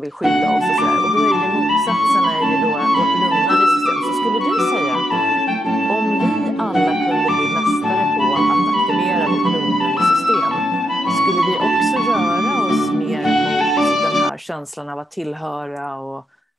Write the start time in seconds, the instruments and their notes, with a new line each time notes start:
0.23 steel-string acoustic guitar D2 A2 D3 A3 D4 F#4, tin whistle F#5
0.41 steel-string acoustic guitar D3 A3 D4 F#4
0.59 steel-string acoustic guitar D3 A3 D4 F#4, tin whistle A5
0.77 steel-string acoustic guitar D2 A2 D3 A3 D4 F#4, tin whistle D6
0.96 steel-string acoustic guitar D3 A3 D4 F#4
1.14 steel-string acoustic guitar D3 A3 D4 F#4, tin whistle D6
1.31 steel-string acoustic guitar D2 A2 D3 A3 D4 F#4, tin whistle A5
1.51 steel-string acoustic guitar D3 A3 D4 F#4
1.68 steel-string acoustic guitar D3 A3 D4 F#4, tin whistle B5
1.86 steel-string acoustic guitar A2 A3 C#4 E4 A4, tin whistle C#6
2.06 steel-string acoustic guitar C#4 E4 A4
2.22 steel-string acoustic guitar A3 C#4 E4 A4, tin whistle B5
2.40 steel-string acoustic guitar A2 A3 C#4 E4 A4, tin whistle A5
2.60 steel-string acoustic guitar A3 C#4 E4 A4
2.77 steel-string acoustic guitar C#4 E4 A4, tin whistle C#6
2.94 steel-string acoustic guitar A2 A3 C#4 E4 A4, tin whistle B5
3.14 steel-string acoustic guitar C#4 E4 A4
3.30 steel-string acoustic guitar A3 C#4 E4, tin whistle A5
3.35 steel-string acoustic guitar A4
3.49 steel-string acoustic guitar B3 D4 F#4 B4, tin whistle E6
3.68 steel-string acoustic guitar D4 F#4 B4
3.85 steel-string acoustic guitar B3 D4 F#4 B4, tin whistle D6
3.96 tin whistle C#6
4.03 steel-string acoustic guitar B3 D4 F#4 B4, tin whistle B5
4.21 steel-string acoustic guitar B3 D4 F#4 B4
4.39 steel-string acoustic guitar D4 F#4 B4, tin whistle C#6
4.51 tin whistle E6
4.56 steel-string acoustic guitar B3 D4 F#4 B4, tin whistle D6
4.76 steel-string acoustic guitar D4 F#4 B4
4.92 steel-string acoustic guitar B3 D4 F#4 B4, tin whistle B5
5.10 steel-string acoustic guitar A2 A3 C#4 E4 A4, tin whistle A5
5.29 steel-string acoustic guitar C#4 E4 A4
5.47 steel-string acoustic guitar A3 C#4 E4 A4, tin whistle G5
5.64 steel-string acoustic guitar A2 A3 C#4 E4 A4, tin whistle A5
5.83 steel-string acoustic guitar A3 C#4 E4 A4
6.01 steel-string acoustic guitar C#4 E4 A4
6.19 steel-string acoustic guitar A2 A3 C#4 E4 A4
6.38 steel-string acoustic guitar C#4 E4 A4
6.56 steel-string acoustic guitar A3 C#4 E4 A4
6.73 steel-string acoustic guitar D2 A2 D3 A3 D4 F#4, tin whistle F#5
6.88 tin whistle G5
6.93 steel-string acoustic guitar D3 A3 D4 F#4
7.00 tin whistle F#5
7.09 steel-string acoustic guitar D3 A3 D4 F#4, tin whistle A5
7.28 steel-string acoustic guitar D2 A2 D3 A3 D4 F#4, tin whistle D6
7.45 steel-string acoustic guitar D3 A3 D4 F#4
7.64 steel-string acoustic guitar D3 A3 D4 F#4, tin whistle D6
7.81 steel-string acoustic guitar D2 A2 D3 A3 D4 F#4, tin whistle A5
7.99 steel-string acoustic guitar D3 A3 D4 F#4
8.17 steel-string acoustic guitar D3 A3 D4 F#4, tin whistle B5
8.35 steel-string acoustic guitar G2 D3 G3 A3 B3 D4, tin whistle C#6
8.54 steel-string acoustic guitar G3 A3 B3 D4
8.72 steel-string acoustic guitar G3 A3 B3 D4, tin whistle B5
8.89 steel-string acoustic guitar G2 D3 G3 A3 B3 D4, tin whistle A5
9.08 steel-string acoustic guitar G3 A3 B3 D4
9.26 steel-string acoustic guitar G3 A3 B3 D4, tin whistle C#6
9.43 steel-string acoustic guitar G2 D3 G3 A3 B3 D4, tin whistle B5
9.62 steel-string acoustic guitar G3 A3 B3 D4
9.79 steel-string acoustic guitar G3 A3 B3 D4, tin whistle A5
9.97 steel-string acoustic guitar A2 E3 B3 C#4 E4, tin whistle E6
10.16 steel-string acoustic guitar B3 C#4 E4
10.34 steel-string acoustic guitar E3 B3 C#4 E4, tin whistle C#6
10.51 steel-string acoustic guitar A2 E3 B3 C#4 E4, tin whistle A5
10.70 steel-string acoustic guitar E3 B3 C#4 E4
10.87 steel-string acoustic guitar B3 C#4 E4, tin whistle B5
11.05 steel-string acoustic guitar A2 E3 B3 C#4 E4, tin whistle C#6
11.23 steel-string acoustic guitar B3 C#4 E4
11.42 steel-string acoustic guitar E3 B3 C#4 E4, tin whistle B5
11.59 steel-string acoustic guitar D2 A2 D3 A3 D4 F#4, tin whistle A5
11.77 steel-string acoustic guitar D3 A3 D4 F#4
11.95 steel-string acoustic guitar D3 A3 D4 F#4, tin whistle C#6
12.13 steel-string acoustic guitar D2 A2 D3 A3 D4 F#4, tin whistle D6
12.33 steel-string acoustic guitar D3 A3 D4 F#4
12.50 steel-string acoustic guitar D3 A3 D4 F#4
12.67 steel-string acoustic guitar D2 A2 D3 A3 D4 F#4
12.87 steel-string acoustic guitar D3 A3 D4 F#4
13.04 steel-string acoustic guitar D3 A3 D4 F#4
13.22 steel-string acoustic guitar D2 A2 D3 A3 D4 F#4, fiddle F#4, tin whistle F#5
13.41 steel-string acoustic guitar D3 A3 D4 F#4
13.58 steel-string acoustic guitar D3 A3 D4 F#4, fiddle A4, tin whistle A5
13.75 steel-string acoustic guitar D2 A2 D3 A3 D4 F#4, fiddle D5, tin whistle D6
13.93 steel-string acoustic guitar D3 A3 D4 F#4
14.11 steel-string acoustic guitar D3 A3 D4 F#4, fiddle D5, tin whistle D6